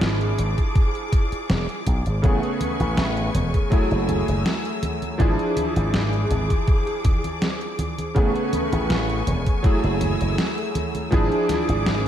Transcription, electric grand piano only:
0, 0, Header, 1, 2, 480
1, 0, Start_track
1, 0, Tempo, 740741
1, 1448, Time_signature, 4, 2, 24, 8
1, 7825, End_track
2, 0, Start_track
2, 0, Title_t, "Electric grand piano"
2, 0, Program_c, 0, 2
2, 0, Control_c, 0, 64, 127
2, 0, Note_on_c, 0, 53, 90
2, 0, Note_on_c, 0, 62, 83
2, 0, Note_on_c, 0, 64, 84
2, 0, Note_on_c, 0, 68, 101
2, 1399, Note_off_c, 0, 53, 0
2, 1402, Note_off_c, 0, 62, 0
2, 1406, Note_off_c, 0, 64, 0
2, 1409, Note_off_c, 0, 68, 0
2, 1438, Note_on_c, 0, 49, 80
2, 1445, Note_on_c, 0, 57, 73
2, 1452, Note_on_c, 0, 59, 73
2, 1456, Control_c, 0, 64, 0
2, 1458, Note_on_c, 0, 68, 90
2, 1577, Control_c, 0, 64, 127
2, 2358, Note_off_c, 0, 49, 0
2, 2361, Note_off_c, 0, 57, 0
2, 2365, Note_off_c, 0, 59, 0
2, 2368, Note_off_c, 0, 68, 0
2, 2398, Note_on_c, 0, 54, 80
2, 2404, Note_on_c, 0, 57, 71
2, 2411, Note_on_c, 0, 64, 72
2, 2415, Control_c, 0, 64, 0
2, 2418, Note_on_c, 0, 68, 85
2, 2516, Control_c, 0, 64, 127
2, 3318, Note_off_c, 0, 54, 0
2, 3321, Note_off_c, 0, 57, 0
2, 3324, Note_off_c, 0, 64, 0
2, 3328, Note_off_c, 0, 68, 0
2, 3356, Note_on_c, 0, 53, 92
2, 3363, Note_on_c, 0, 62, 84
2, 3370, Note_on_c, 0, 64, 83
2, 3375, Note_on_c, 0, 68, 102
2, 3378, Control_c, 0, 64, 0
2, 3498, Control_c, 0, 64, 127
2, 5237, Note_off_c, 0, 53, 0
2, 5240, Note_off_c, 0, 62, 0
2, 5244, Note_off_c, 0, 64, 0
2, 5246, Note_off_c, 0, 68, 0
2, 5277, Note_on_c, 0, 49, 82
2, 5284, Note_on_c, 0, 57, 74
2, 5290, Note_on_c, 0, 59, 74
2, 5297, Control_c, 0, 64, 0
2, 5297, Note_on_c, 0, 68, 89
2, 5423, Control_c, 0, 64, 127
2, 6197, Note_off_c, 0, 49, 0
2, 6201, Note_off_c, 0, 57, 0
2, 6204, Note_off_c, 0, 59, 0
2, 6207, Note_off_c, 0, 68, 0
2, 6237, Note_on_c, 0, 54, 79
2, 6244, Note_on_c, 0, 57, 75
2, 6251, Note_on_c, 0, 64, 73
2, 6256, Control_c, 0, 64, 0
2, 6257, Note_on_c, 0, 68, 90
2, 6370, Control_c, 0, 64, 127
2, 7157, Note_off_c, 0, 54, 0
2, 7161, Note_off_c, 0, 57, 0
2, 7164, Note_off_c, 0, 64, 0
2, 7167, Note_off_c, 0, 68, 0
2, 7196, Note_on_c, 0, 53, 91
2, 7204, Note_on_c, 0, 62, 84
2, 7210, Note_on_c, 0, 64, 88
2, 7217, Control_c, 0, 64, 0
2, 7217, Note_on_c, 0, 68, 105
2, 7320, Control_c, 0, 64, 127
2, 7825, Note_off_c, 0, 53, 0
2, 7825, Note_off_c, 0, 62, 0
2, 7825, Note_off_c, 0, 64, 0
2, 7825, Note_off_c, 0, 68, 0
2, 7825, End_track
0, 0, End_of_file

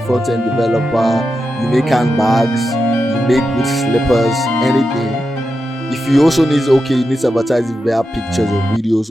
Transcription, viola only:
0, 0, Header, 1, 2, 480
1, 0, Start_track
1, 0, Tempo, 875912
1, 43, Time_signature, 3, 2, 24, 8
1, 2443, Tempo, 895522
1, 4750, End_track
2, 0, Start_track
2, 0, Title_t, "Viola"
2, 0, Program_c, 0, 41
2, 40, Note_on_c, 0, 65, 70
2, 515, Note_on_c, 0, 62, 78
2, 523, Note_off_c, 0, 65, 0
2, 757, Note_off_c, 0, 62, 0
2, 760, Note_on_c, 0, 60, 66
2, 1005, Note_on_c, 0, 58, 82
2, 1013, Note_off_c, 0, 60, 0
2, 1480, Note_on_c, 0, 61, 86
2, 1488, Note_off_c, 0, 58, 0
2, 2442, Note_off_c, 0, 61, 0
2, 2445, Note_on_c, 0, 63, 73
2, 2679, Note_off_c, 0, 63, 0
2, 2682, Note_on_c, 0, 61, 65
2, 2925, Note_on_c, 0, 60, 59
2, 2933, Note_off_c, 0, 61, 0
2, 3159, Note_off_c, 0, 60, 0
2, 3162, Note_on_c, 0, 64, 54
2, 3205, Note_off_c, 0, 64, 0
2, 3287, Note_on_c, 0, 65, 59
2, 3401, Note_off_c, 0, 65, 0
2, 3404, Note_on_c, 0, 67, 65
2, 3524, Note_off_c, 0, 67, 0
2, 3528, Note_on_c, 0, 68, 54
2, 3645, Note_off_c, 0, 68, 0
2, 3649, Note_on_c, 0, 67, 53
2, 3691, Note_off_c, 0, 67, 0
2, 3769, Note_on_c, 0, 65, 54
2, 3811, Note_off_c, 0, 65, 0
2, 3893, Note_on_c, 0, 64, 61
2, 4123, Note_off_c, 0, 64, 0
2, 4126, Note_on_c, 0, 60, 55
2, 4245, Note_off_c, 0, 60, 0
2, 4250, Note_on_c, 0, 61, 54
2, 4293, Note_off_c, 0, 61, 0
2, 4367, Note_on_c, 0, 60, 78
2, 4750, Note_off_c, 0, 60, 0
2, 4750, End_track
0, 0, End_of_file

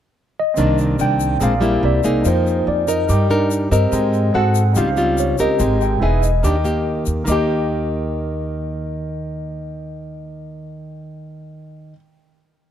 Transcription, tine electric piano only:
0, 0, Header, 1, 2, 480
1, 0, Start_track
1, 0, Key_signature, -3, "major"
1, 0, Tempo, 417537
1, 663, Time_signature, 4, 2, 24, 8
1, 14603, End_track
2, 0, Start_track
2, 0, Title_t, "Tine electric piano"
2, 0, Program_c, 0, 4
2, 455, Note_on_c, 0, 75, 87
2, 887, Note_off_c, 0, 75, 0
2, 1165, Note_on_c, 0, 79, 104
2, 1646, Note_on_c, 0, 77, 93
2, 1649, Note_off_c, 0, 79, 0
2, 2083, Note_off_c, 0, 77, 0
2, 2127, Note_on_c, 0, 74, 71
2, 2606, Note_on_c, 0, 72, 83
2, 2611, Note_off_c, 0, 74, 0
2, 3044, Note_off_c, 0, 72, 0
2, 3083, Note_on_c, 0, 74, 86
2, 3322, Note_off_c, 0, 74, 0
2, 3326, Note_on_c, 0, 75, 80
2, 3992, Note_off_c, 0, 75, 0
2, 4277, Note_on_c, 0, 75, 85
2, 5001, Note_on_c, 0, 78, 93
2, 5016, Note_off_c, 0, 75, 0
2, 5485, Note_on_c, 0, 77, 87
2, 5491, Note_off_c, 0, 78, 0
2, 5973, Note_off_c, 0, 77, 0
2, 5978, Note_on_c, 0, 73, 71
2, 6189, Note_off_c, 0, 73, 0
2, 6220, Note_on_c, 0, 75, 75
2, 6692, Note_on_c, 0, 79, 81
2, 6701, Note_off_c, 0, 75, 0
2, 6929, Note_on_c, 0, 76, 80
2, 6930, Note_off_c, 0, 79, 0
2, 7163, Note_on_c, 0, 75, 71
2, 7168, Note_off_c, 0, 76, 0
2, 8072, Note_off_c, 0, 75, 0
2, 8387, Note_on_c, 0, 75, 69
2, 13721, Note_off_c, 0, 75, 0
2, 14603, End_track
0, 0, End_of_file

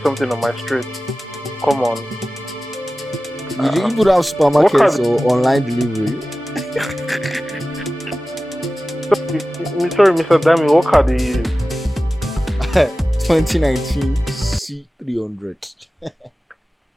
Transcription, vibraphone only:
0, 0, Header, 1, 2, 480
1, 0, Start_track
1, 0, Key_signature, 0, "minor"
1, 0, Tempo, 512821
1, 638, Time_signature, 4, 2, 24, 8
1, 13651, End_track
2, 0, Start_track
2, 0, Title_t, "Vibraphone"
2, 0, Program_c, 0, 11
2, 2559, Note_on_c, 0, 72, 90
2, 2761, Note_off_c, 0, 72, 0
2, 2799, Note_on_c, 0, 72, 94
2, 3102, Note_off_c, 0, 72, 0
2, 3174, Note_on_c, 0, 76, 91
2, 3463, Note_off_c, 0, 76, 0
2, 3892, Note_on_c, 0, 74, 88
2, 4182, Note_off_c, 0, 74, 0
2, 4239, Note_on_c, 0, 72, 81
2, 4441, Note_off_c, 0, 72, 0
2, 4478, Note_on_c, 0, 74, 90
2, 4680, Note_off_c, 0, 74, 0
2, 4716, Note_on_c, 0, 74, 86
2, 5020, Note_off_c, 0, 74, 0
2, 5090, Note_on_c, 0, 77, 89
2, 5381, Note_off_c, 0, 77, 0
2, 5811, Note_on_c, 0, 76, 85
2, 6102, Note_off_c, 0, 76, 0
2, 6157, Note_on_c, 0, 74, 84
2, 6360, Note_off_c, 0, 74, 0
2, 6398, Note_on_c, 0, 72, 99
2, 6600, Note_off_c, 0, 72, 0
2, 6637, Note_on_c, 0, 72, 97
2, 6941, Note_off_c, 0, 72, 0
2, 7012, Note_on_c, 0, 76, 83
2, 7302, Note_off_c, 0, 76, 0
2, 7730, Note_on_c, 0, 74, 88
2, 8021, Note_off_c, 0, 74, 0
2, 8077, Note_on_c, 0, 72, 82
2, 8280, Note_off_c, 0, 72, 0
2, 8315, Note_on_c, 0, 72, 92
2, 8519, Note_off_c, 0, 72, 0
2, 8557, Note_on_c, 0, 72, 90
2, 8860, Note_off_c, 0, 72, 0
2, 8932, Note_on_c, 0, 76, 87
2, 9222, Note_off_c, 0, 76, 0
2, 9652, Note_on_c, 0, 71, 88
2, 9942, Note_off_c, 0, 71, 0
2, 9998, Note_on_c, 0, 69, 82
2, 10200, Note_off_c, 0, 69, 0
2, 10237, Note_on_c, 0, 69, 101
2, 10238, Note_on_c, 0, 60, 78
2, 10440, Note_off_c, 0, 69, 0
2, 10441, Note_off_c, 0, 60, 0
2, 10476, Note_on_c, 0, 60, 81
2, 10476, Note_on_c, 0, 69, 99
2, 10780, Note_off_c, 0, 60, 0
2, 10780, Note_off_c, 0, 69, 0
2, 10851, Note_on_c, 0, 69, 76
2, 10851, Note_on_c, 0, 72, 93
2, 11141, Note_off_c, 0, 69, 0
2, 11142, Note_off_c, 0, 72, 0
2, 11570, Note_on_c, 0, 71, 88
2, 11571, Note_on_c, 0, 67, 73
2, 11861, Note_off_c, 0, 67, 0
2, 11861, Note_off_c, 0, 71, 0
2, 11917, Note_on_c, 0, 60, 75
2, 11917, Note_on_c, 0, 69, 86
2, 12120, Note_off_c, 0, 60, 0
2, 12120, Note_off_c, 0, 69, 0
2, 12157, Note_on_c, 0, 72, 102
2, 12158, Note_on_c, 0, 69, 76
2, 12360, Note_off_c, 0, 69, 0
2, 12360, Note_off_c, 0, 72, 0
2, 12397, Note_on_c, 0, 69, 78
2, 12397, Note_on_c, 0, 72, 101
2, 12701, Note_off_c, 0, 69, 0
2, 12701, Note_off_c, 0, 72, 0
2, 12773, Note_on_c, 0, 76, 91
2, 12774, Note_on_c, 0, 72, 78
2, 13063, Note_off_c, 0, 72, 0
2, 13063, Note_off_c, 0, 76, 0
2, 13493, Note_on_c, 0, 71, 72
2, 13493, Note_on_c, 0, 74, 91
2, 13651, Note_off_c, 0, 71, 0
2, 13651, Note_off_c, 0, 74, 0
2, 13651, End_track
0, 0, End_of_file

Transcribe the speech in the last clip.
something on my street. Come on. You, uh, do- you put out supermarkets kind- or online delivery. M- Sorry, Mr. Dami, what car do you use? 2019 C300.